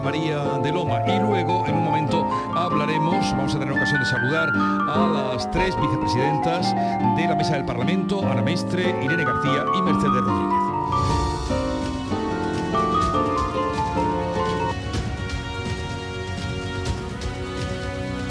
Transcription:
<<
  \new Staff \with { instrumentName = "Celesta" } { \time 4/4 \key bes \major \tempo 4 = 147 r2 f''8 ges''8 g''8 a''8 | aes''8 a''8 bes''8 c'''8 d'''8 c'''8 bes''8 g''8~ | g''8 r8 a'''8 ges'''8 g'''8 f'''8 ees'''8 d'''8 | c'''8 ees''8 ges''8 bes''8 c'''8 bes''8 aes''8 ges''8 |
\tuplet 3/2 { g''8 f''8 g''8 } a''8 f''4. r4 | r2 fis'''8 ees'''8 d'''8 des'''8 | d'''8 ees'''8 c'''8 ces'''8 bes''8 d'''8 r4 | r2. d'''8 ees'''8 |
d'''8 c'''8 c'''8 a''8 bes''4 c'''8 bes''8 | }
  \new Staff \with { instrumentName = "Nylon-string guitar" } { \time 4/4 \key bes \major << { <c' f' a'>4 <c' f' a'>4 r8 <c' f' a'>4. | <aes c' d'>4 <aes c' d'>4. <aes c' d'>4 <g bes d'>8~ | <g bes d'>4 <g bes d'>2 <g bes d'>8 r8 | <c' ges' bes'>4 r8 <c' ges' bes'>8 <c' ges' bes'>4 <c' ges' bes'>4 |
<g d' f'>4 <g d' f'>4. r8 <g d' f'>8 r8 | <g c' ees'>4. <a c' ges'>4. <a c' fis'>8 r8 | <d' f' bes'>4 <d' f' bes'>4. r8 <d' f' bes'>8 r8 | <ees' bes' d''>4 r8 <a ees' g'>4. <a ees' g'>8 r8 |
<d' a' c''>8 r8 <d' a' c''>8 r8 <d' a' c''>8 r8 <d' a' c''>8 r8 | } \\ { d2 a,2 | bes,2 f2 | ees2 bes,2 | aes2 ees2 |
bes,2 f2 | a,2 d2 | g2 d2 | c'2 f2 |
bes2 f2 | } >> }
>>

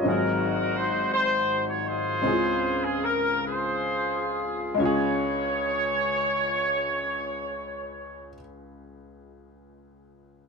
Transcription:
<<
  \new Staff \with { instrumentName = "Horn section" } { \time 6/8 \key des \major \tempo 4. = 42 << { bes'8. bes'16 c''8 c''8. des''16 c''8~ | c''8. aes'16 bes'8 c''4 r8 | des''2.~ | des''2. | } \\ { <ees' ges'>4. <ees' ges'>4 <f' aes'>8~ | <f' aes'>4 r8 <f' aes'>4. | r2. | r2. | } >> }
  \new Staff \with { instrumentName = "Upright piano" } { \time 6/8 \key des \major << { <f' des''>16 r2 r8. | r2. | r2. | r2. | } \\ { <aes,, aes, ges aes c' ees' aes'>2. | <des, des aes c' des' fes' f' aes'>2. | <des, aes des' f' aes'>2.~ | <des, aes des' f' aes'>2. | } >> }
>>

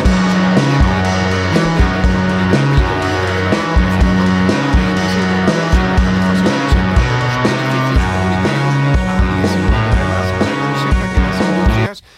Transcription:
<<
  \new Staff \with { instrumentName = "Transistor combo organ" } { \time 4/4 \key fis \major \tempo 4 = 121 <fis' ais' cis''>1~ | <fis' ais' cis''>1 | <fis' ais' cis''>1~ | <fis' ais' cis''>1 |
<fis' ais' cis''>1~ | <fis' ais' cis''>1 | }
  \new Staff \with { instrumentName = "Distorted electric guitar" } { \clef bass \time 4/4 \key fis \major fis,4 cis8 fis,4. e8 fis,8 | fis,4 cis8 fis,4. e8 fis,8 | fis,4 cis8 fis,4. e8 fis,8 | fis,4 cis8 fis,8 b,4 bis,4 |
fis,4 cis4 fis8 fis,4 a,8 | fis,4 cis4 fis8 fis,4 a,8 | }
  \new DrumStaff \with { instrumentName = "Drums" } \drummode { \time 4/4 <cymc bd>8 cymc8 <cymc sn>8 <cymc bd>8 cymc8 cymc8 <cymc sn>8 <cymc bd>8 | <cymc bd>8 cymc8 <cymc sn>8 <cymc bd>8 cymc8 cymc8 <cymc sn>8 <cymc bd>8 | <cymc bd>8 cymc8 <cymc sn>8 <cymc bd>8 cymc8 cymc8 <cymc sn>8 <cymc bd>8 | <cymc bd>8 cymc16 sn16 <cymc sn>8 <cymc bd>8 <cymc bd>8 cymc8 <cymc sn>8 cymc8 |
<hho bd>4 <hho sn>4 <hho bd>8 bd8 <hho sn>8 bd8 | <hho bd>4 <hho sn>4 <hho bd>8 bd8 <hho sn>8 bd8 | }
>>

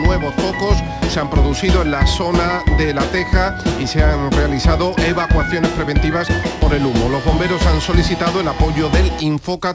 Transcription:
<<
  \new Staff \with { instrumentName = "Clean electric guitar" } { \time 4/4 \key e \major \tempo 4 = 182 b''8 g''4 b''8 gis''2~ | gis''4 r8 g''8 b''4. b''8 | b''8 g''4 b''8 fis''2~ | fis''4 r2 \tuplet 3/2 { gis''8 fis''8 gis''8 } |
\tuplet 3/2 { gis''8 fis''8 gis''8 } e''8 r8 g''8 d''8 a''8 b''8 | r4. d''4 b'4. | d''8 e''2. r8 | }
  \new Staff \with { instrumentName = "Upright piano" } { \time 4/4 \key e \major <b' e'' gis''>8 <b' e''>8 <b' e'' gis''>8 <b' e'' gis''>8 <b' e'' gis''>8 <b' e'' gis''>8 <b' gis''>8 <b' e'' gis''>8 | <b' dis'' fis''>8 <b' dis'' fis''>8 <b' dis'' fis''>8 <b' dis'' fis''>8 <b' dis'' gis''>8 <b' dis'' gis''>8 <b' dis'' fis''>8 <b' dis'' gis''>8 | <b' dis'' fis''>8 <b' dis'' fis''>8 fis''8 <b' dis'' fis''>8 <b' dis'' fis''>8 <b' dis''>8 <b' dis'' fis''>8 <b' dis'' fis''>8 | <b' dis'' fis''>8 <b' dis'' fis''>8 <b' dis'' gis''>8 <b' dis'' fis''>8 <b' dis'' fis''>8 <b' dis'' fis''>8 <b' dis'' fis''>8 <b' dis'' fis''>8 |
<b' e'' gis''>8 <b' e'' gis''>8 <b' gis''>8 <b' e'' gis''>8 <b' dis'' fis''>8 <b' dis'' fis''>8 <b' dis'' fis''>8 <b' dis'' fis''>8 | <b' e'' gis''>8 <b' e'' gis''>8 <b' e'' fis''>8 <b' e'' b''>8 <b' e'' gis''>8 gis''8 <b' e'' b''>8 <b' e'' b''>8 | <b' e'' gis''>8 <b' e'' gis''>8 <b' e'' gis''>8 <b' e'' gis''>8 <b' e'' gis''>8 <b' e'' gis''>8 <b' e'' gis''>8 <b' e'' gis''>8 | }
  \new Staff \with { instrumentName = "Steel-string acoustic guitar" } { \time 4/4 \key e \major <cis e b cis' gis' cis''>8 <b cis' gis' cis''>8 <b cis' gis' cis''>8 <b cis' gis' cis''>8 <cis e b cis' gis' cis''>8 <b cis' gis' cis''>8 <b cis' gis' cis''>8 <b cis' gis' cis''>8 | <b dis' fis' gis'>8 <dis' fis' gis'>8 <b dis' fis' gis'>8 <dis' fis' gis'>8 <b dis' fis' gis'>8 <dis' fis' gis'>8 <b dis' fis' gis'>8 <dis' fis' gis'>8 | <b dis' fis' gis'>8 <dis' fis' gis'>8 <b dis' fis' gis'>8 <dis' fis' gis'>8 <b dis' fis' gis'>8 <dis' fis' gis'>8 <b dis' fis' gis'>8 <dis' fis' gis'>8 | <b dis' fis' gis'>8 <dis' fis' gis'>8 <b dis' fis' gis'>8 <dis' fis' gis'>8 <b dis' fis' gis'>8 <dis' fis' gis'>8 <b dis' fis' gis'>8 <dis' fis' gis'>8 |
<cis e b e' gis' b'>8 <b e' gis' b'>8 <e' gis' b'>8 <b e' gis' b'>8 <b dis' fis' gis'>8 <dis' fis' gis'>8 <b dis' fis' gis'>8 <dis' fis' gis'>8 | <cis e b e' gis' b'>8 <b e' gis' b'>8 <b e' gis' b'>8 <b e' gis' b'>8 <cis e b e' gis' b'>8 <b e' gis' b'>8 <b e' gis' b'>8 <b e' gis' b'>8 | <cis e b e' gis' b'>8 <b e' gis' b'>8 <b e' gis' b'>8 <b e' gis' b'>8 <cis e b e' gis' b'>8 <b e' gis' b'>8 <b e' gis' b'>8 <b e' gis' b'>8 | }
  \new Staff \with { instrumentName = "Upright bass" } { \clef bass \time 4/4 \key e \major e,,8 r8 gis,,8 b,,8 b,,8 b,,8 a,,8 r8 | b,,8 r8 b,,8 r8 dis,8 r8 a,,8 r8 | b,,8 r8 dis,8 fis,8 fis,8 fis,8 a,8 r8 | b,,8 r8 b,,8 r8 dis,8 r8 a,,8 r8 |
e,,8 r8 gis,,8 ais,,8 b,,8 fis,8 fis,8 r8 | e,,8 r8 e,,8 r8 gis,,8 r8 cis,8 r8 | e,,8 r8 gis,,8 b,,8 b,,8 b,,8 cis,8 r8 | }
  \new DrumStaff \with { instrumentName = "Drums" } \drummode { \time 4/4 <hho bd>4 <hho sn>4 <hho bd>4 <hho sn>4 | <hho bd>4 <hho sn>4 <hho bd>4 <hho sn>4 | <hho bd>4 <hho sn>4 <hho bd>4 <hho sn>4 | <hho bd>4 <hho sn>4 <hho bd>4 <hho sn>4 |
<hho bd>4 <hho sn>4 <hho bd>4 sn8 sn8 | <bd cymr>8 cymr8 <cymr sn>8 cymr8 <bd cymr>8 cymr8 <cymr sn>8 cymr8 | <bd cymr>8 cymr8 <cymr sn>8 cymr8 <bd cymr>8 cymr8 <cymr sn>8 cymr8 | }
>>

